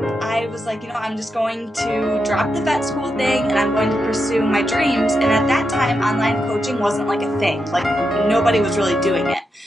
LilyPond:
<<
  \new Staff \with { instrumentName = "Grand piano" } { \time 3/4 \key des \major \tempo 4 = 117 c''2~ c''8 r8 | f''16 des''16 ees''4. des''4 | ees''8 des''8 a'4. r8 | f''8 ees''8 des''4 ges''4 |
f''2~ f''8 r8 | f''16 des''16 ees''4. des''8. f''16 | }
  \new Staff \with { instrumentName = "Grand piano" } { \clef bass \time 3/4 \key des \major <aes, ees aes ees'>2. | des,16 des16 f'16 aes16 aes,16 des16 f'16 aes8 des16 f'16 aes16 | des,16 des16 ges'16 des'16 a,16 des16 ges'16 des'8 des16 ges'16 des'16 | des,16 des16 f'16 des'16 aes,16 des16 f'16 des'16 bes,,16 des16 ges'16 des'16 |
aes,16 des16 aes'16 des'16 aes16 des16 aes'16 des'16 aes,16 ees16 aes'16 c'16 | des,16 f16 aes'16 des'16 aes,16 f16 aes'16 des'8 f16 aes'16 des'16 | }
>>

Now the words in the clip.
I was like, you know, I'm just going to drop the vet school thing and I'm going to pursue my dreams. And at that time, online coaching wasn't like a thing. Like nobody was really doing it.